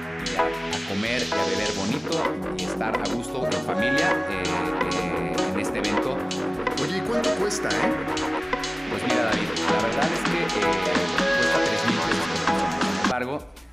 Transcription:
Already playing: E3 B3 G#4, riser
0.26 open hi-hat
0.39 E4 G#4 B4
0.73 open hi-hat
1.19 open hi-hat
1.32 E4 G#4 B4
1.66 open hi-hat
1.89 D#1 D#3 C#4 F#4, riser
2.12 D#2, open hi-hat
2.25 D#4 F#4 C#5, cross-stick
2.35 F#1
2.59 open hi-hat
2.82 D#1
2.95 cross-stick
3.05 open hi-hat
3.41 D#1 D#5
3.52 D#5, open hi-hat
3.64 D#1
3.75 C#5
3.98 D#2, open hi-hat
4.11 D#4 F#4 C#5, cross-stick
4.45 D#2, open hi-hat
4.81 D#1, cross-stick
4.91 open hi-hat
5.04 E1
5.38 F#1 D#4 F#4 C#5, open hi-hat
5.51 D#1
5.61 D#1
5.84 D#2, open hi-hat
5.97 D#4 F#4 C#5, cross-stick
6.08 F#1
6.31 open hi-hat
6.54 D#1
6.67 cross-stick
6.77 open hi-hat
7.13 D#1 D#5
7.24 D#5, open hi-hat
7.36 D#1
7.70 D#2, open hi-hat
7.83 D#4 F#4 C#5, cross-stick
7.94 D#1
8.06 D#2
8.17 open hi-hat
8.53 cross-stick
8.64 open hi-hat
8.87 D#1
9.10 D#4 F#4 C#5, open hi-hat
9.23 F#1
9.33 E1 E3 B3 G#4, snare, closed hi-hat
9.56 E2, open hi-hat
9.69 E4 G#4 B4, snare, closed hi-hat
9.80 G#1, closed hi-hat
9.92 closed hi-hat
10.03 snare, open hi-hat
10.16 closed hi-hat
10.26 E1, snare, closed hi-hat
10.49 open hi-hat
10.62 E4 G#4 B4, closed hi-hat
10.73 closed hi-hat
10.85 E1 D#5, closed hi-hat
10.96 D#5, snare, open hi-hat
11.09 E1, closed hi-hat
11.19 C#5, snare, closed hi-hat
11.42 E2, open hi-hat
11.55 E4 G#4 B4, closed hi-hat
11.66 closed hi-hat
11.79 closed hi-hat
11.89 E2, snare, open hi-hat
12.02 closed hi-hat
12.12 snare, closed hi-hat
12.25 E1
12.36 open hi-hat
12.48 F#1 E4 G#4 B4, snare, closed hi-hat
12.59 closed hi-hat
12.72 closed hi-hat
12.82 G#1, snare, open hi-hat
12.95 E1, closed hi-hat
13.05 E1, snare, closed hi-hat

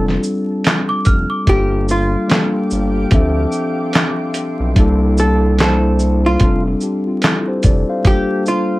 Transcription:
Already playing: F1 G3 C4 D4 F4 A4
0.08 snare
0.23 shaker
0.64 snare, clap, closed hi-hat
0.89 D6
1.05 F1 F6, kick, closed hi-hat, shaker
1.30 D6
1.46 G1 G3 A#3 D4 G4 F5 G5 D6, kick, closed hi-hat
1.50 F4 A4
1.89 F4, shaker
2.28 G3 A#3 D4, snare, closed hi-hat
2.32 F4 A4, clap
2.70 G1, shaker
3.11 D2 E3 C4 D4 F4 E5 C6, kick, closed hi-hat
3.15 F3 A4 E5
3.52 shaker
3.93 snare, clap, closed hi-hat
4.34 closed hi-hat, shaker
4.60 B1
4.75 C2 G3 A#3 D4 E4, kick, closed hi-hat
4.80 A4
5.18 A4, shaker
5.57 G3 A#3 D4, snare, closed hi-hat
5.61 E4 A4 C5, clap
5.99 shaker
6.26 F4
6.39 F1 G3 C4 D4, kick, closed hi-hat
6.43 F4 A4
6.81 D4 G4, shaker
7.07 C4 F4
7.22 E4 A4, snare, clap, closed hi-hat
7.48 G4 C5
7.63 F1 A4 D5, kick, closed hi-hat, shaker
7.89 C5 F5
8.04 G3 A3 D4 G4, kick, closed hi-hat
8.08 A#3 F4 A4
8.46 F4, shaker

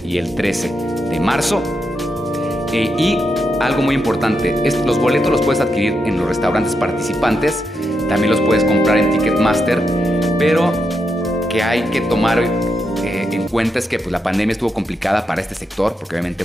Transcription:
Already playing: A#3 F4
0.00 A#1 D3
0.49 A#4
1.47 C5
1.95 D3 A#3 F4 D5
2.93 C2 D#5
3.92 D2 D3 A#3 F4 D5
4.88 C5
5.82 D3 A#3 F4 A#4
7.28 A4
7.74 D#2 G3 C4 D#4 C5
9.18 D#5
9.67 F2 F3 A#3 D4 D5
10.69 F2 F3 A3 C4
11.21 C5
11.75 A#1 F3 A#3 D4 C5
12.83 G3 A#3 D4 A#4
13.38 F3

